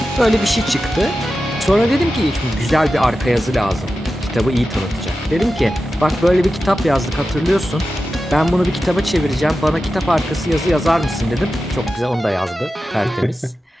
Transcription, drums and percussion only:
0.01 snare
0.16 kick, crash
0.25 kick
0.33 kick, crash
0.50 kick, crash
0.58 kick
0.67 snare, crash
0.84 kick, crash
0.92 kick
1.01 kick, snare
1.20 snare
1.35 high tom
1.52 high tom
1.68 kick, mid tom
1.85 mid tom
2.02 floor tom
2.18 floor tom
2.35 kick, crash
2.52 kick
2.69 kick, snare, open hi-hat
2.86 kick
3.03 kick, open hi-hat
3.20 kick
3.37 kick, snare, open hi-hat
3.54 kick
3.71 kick, open hi-hat
3.88 kick
4.06 kick, snare, open hi-hat
4.23 kick
4.40 kick, open hi-hat
4.57 kick
4.74 kick, snare, open hi-hat
4.91 kick
5.08 kick, open hi-hat
5.25 kick
5.42 kick, snare, open hi-hat
5.59 kick
5.76 kick, open hi-hat
5.93 kick
6.10 kick, snare, open hi-hat
6.27 kick
6.44 kick, open hi-hat
6.61 kick
6.78 kick, snare, open hi-hat
6.96 kick
7.12 kick, open hi-hat
7.29 kick
7.46 kick, snare, open hi-hat
7.63 kick
7.80 kick, crash
7.97 kick
8.14 kick, snare, open hi-hat
8.31 kick
8.48 kick, open hi-hat
8.65 kick
8.82 kick, snare, open hi-hat
8.99 kick
9.16 kick, open hi-hat
9.33 kick
9.50 kick, snare, open hi-hat
9.67 kick
9.84 kick, open hi-hat
10.01 kick
10.18 kick, snare, open hi-hat
10.35 kick
10.52 kick, open hi-hat
10.69 kick
10.86 kick, snare, open hi-hat
11.03 kick
11.20 kick, open hi-hat
11.37 kick
11.53 kick, snare, open hi-hat
11.71 kick
11.88 kick, crash

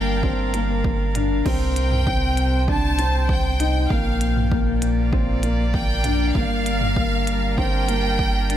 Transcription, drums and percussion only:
0.23 kick
0.54 closed hi-hat
0.84 kick
1.15 closed hi-hat, mid tom
1.46 kick, crash
1.76 closed hi-hat
1.91 mid tom
2.07 kick
2.37 closed hi-hat
2.68 kick
2.99 closed hi-hat
3.29 kick
3.60 closed hi-hat
3.90 kick
4.21 closed hi-hat
4.36 mid tom
4.52 kick
4.82 closed hi-hat
5.13 kick
5.43 closed hi-hat
5.74 kick
6.04 closed hi-hat, mid tom
6.35 kick
6.66 closed hi-hat
6.81 mid tom
6.96 kick
7.27 closed hi-hat
7.58 kick
7.89 closed hi-hat
8.19 kick
8.50 closed hi-hat

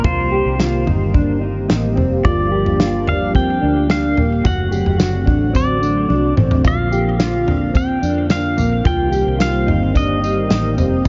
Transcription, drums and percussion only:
0.04 kick, floor tom
0.60 snare
0.87 floor tom
1.14 kick, floor tom
1.70 snare
1.97 floor tom
2.25 kick, floor tom
2.66 floor tom
2.80 snare
3.07 floor tom
3.35 kick, floor tom
3.90 snare
4.17 floor tom
4.45 kick, floor tom, tambourine
4.72 tambourine
4.86 floor tom
5.00 snare, tambourine
5.27 kick, floor tom
5.55 kick, floor tom, tambourine
5.83 tambourine
6.10 high tom
6.37 mid tom
6.51 floor tom
6.65 kick, floor tom, tambourine
6.92 tambourine
7.20 snare, tambourine
7.48 floor tom
7.75 kick, floor tom, tambourine
8.03 tambourine
8.30 snare, tambourine
8.58 floor tom, tambourine
8.85 kick, floor tom, tambourine
9.13 tambourine
9.40 snare, tambourine
9.68 floor tom
9.95 kick, floor tom, tambourine
10.24 tambourine
10.50 snare, tambourine
10.78 floor tom, tambourine

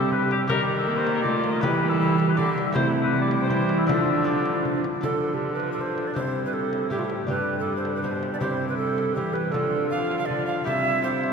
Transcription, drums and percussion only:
0.12 frame drum
0.31 frame drum
0.49 frame drum
1.07 frame drum
1.25 frame drum
1.44 frame drum
1.63 frame drum
2.20 frame drum
2.39 frame drum
2.58 frame drum
2.76 frame drum
3.31 frame drum
3.50 frame drum
3.69 frame drum
3.89 frame drum
4.46 frame drum
4.65 frame drum
4.84 frame drum
5.03 frame drum
5.60 frame drum
5.79 frame drum
5.98 frame drum
6.16 frame drum
6.73 frame drum
6.91 frame drum
7.10 frame drum
7.28 frame drum
7.85 frame drum
8.04 frame drum
8.23 frame drum
8.41 frame drum
8.98 frame drum
9.17 frame drum
9.35 frame drum
9.54 frame drum
10.11 frame drum
10.30 frame drum
10.49 frame drum
10.67 frame drum
11.24 frame drum

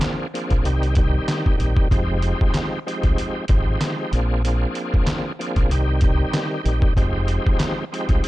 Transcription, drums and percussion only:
0.01 snare, clap, closed hi-hat
0.35 closed hi-hat
0.50 kick, closed hi-hat
0.65 closed hi-hat
0.83 closed hi-hat
0.95 kick, closed hi-hat
1.28 snare, clap, closed hi-hat
1.46 kick
1.60 closed hi-hat
1.77 kick
1.91 kick, closed hi-hat
2.22 closed hi-hat
2.41 kick
2.54 snare, clap, closed hi-hat
2.88 closed hi-hat
3.03 kick, closed hi-hat
3.18 closed hi-hat
3.48 kick, closed hi-hat
3.81 snare, clap, closed hi-hat
4.13 closed hi-hat
4.45 closed hi-hat
4.75 closed hi-hat
4.94 kick
5.07 snare, clap, closed hi-hat
5.41 closed hi-hat
5.56 kick, closed hi-hat
5.71 closed hi-hat
6.01 kick, closed hi-hat
6.34 snare, clap, closed hi-hat
6.66 closed hi-hat
6.82 kick
6.97 kick, closed hi-hat
7.28 closed hi-hat
7.47 kick
7.60 snare, clap, closed hi-hat
7.94 closed hi-hat
8.09 kick, closed hi-hat
8.24 closed hi-hat

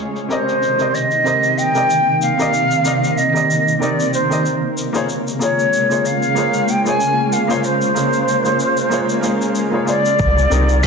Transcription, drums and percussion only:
0.16 shaker
0.31 shaker
0.49 shaker
0.63 shaker
0.79 shaker
0.95 shaker
1.11 shaker
1.26 shaker
1.43 shaker
1.58 shaker
1.75 shaker
1.90 shaker
2.22 shaker
2.40 shaker
2.54 shaker
2.71 shaker
2.85 shaker
3.04 shaker
3.18 shaker
3.36 shaker
3.51 shaker
3.68 shaker
3.82 shaker
4.00 shaker
4.14 shaker
4.32 shaker
4.46 shaker
4.78 shaker
4.95 shaker
5.09 shaker
5.28 shaker
5.42 shaker
5.59 shaker
5.73 shaker
5.91 shaker
6.06 shaker
6.23 shaker
6.37 shaker
6.54 shaker
6.69 shaker
6.86 shaker
7.01 shaker
7.33 shaker
7.50 shaker
7.64 shaker
7.82 shaker
7.97 shaker
8.13 shaker
8.28 shaker
8.45 shaker
8.60 shaker
8.77 shaker
8.92 shaker
9.09 shaker
9.24 shaker
9.42 shaker
9.55 shaker
9.88 shaker
10.06 shaker
10.19 kick, shaker
10.38 shaker
10.52 shaker
10.69 shaker
10.83 shaker

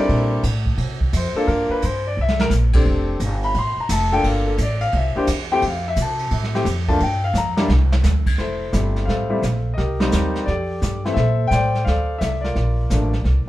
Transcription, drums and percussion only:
0.09 kick, ride
0.43 kick, hi-hat pedal, ride
0.66 kick
0.78 kick, ride
1.01 kick
1.13 kick, hi-hat pedal, ride
1.48 kick, ride
1.82 kick, hi-hat pedal, ride
2.28 snare
2.39 snare
2.50 snare, hi-hat pedal
2.73 kick, crash
3.20 kick, hi-hat pedal, ride
3.43 ride
3.54 kick, ride
3.89 kick, hi-hat pedal, ride
4.12 ride
4.24 kick, ride
4.58 kick, hi-hat pedal, ride
4.81 ride
4.92 kick, ride
5.27 kick, hi-hat pedal, ride
5.62 kick, ride
5.96 kick, hi-hat pedal, ride
6.19 ride
6.31 kick, ride
6.43 snare
6.55 snare
6.66 kick, hi-hat pedal, ride
6.88 kick, ride
7.00 kick, ride
7.35 snare, hi-hat pedal
7.57 snare
7.70 snare
7.92 snare
8.04 snare, hi-hat pedal
8.26 kick, crash
8.38 brush sweep, snare
8.73 kick, snare, hi-hat pedal
8.96 snare
9.08 brush sweep, kick, snare
9.43 kick, snare, hi-hat pedal
9.78 brush sweep, kick, snare
10.00 snare
10.12 kick, snare, hi-hat pedal
10.35 snare
10.47 brush sweep, kick, snare
10.82 kick, snare, hi-hat pedal
11.05 snare
11.16 brush sweep, kick, snare
11.51 kick, snare, hi-hat pedal
11.75 snare
11.86 brush sweep, kick, snare
12.21 kick, snare, hi-hat pedal
12.44 snare
12.56 brush sweep, kick, snare
12.90 kick, snare, hi-hat pedal
13.13 snare
13.25 brush sweep, kick, snare

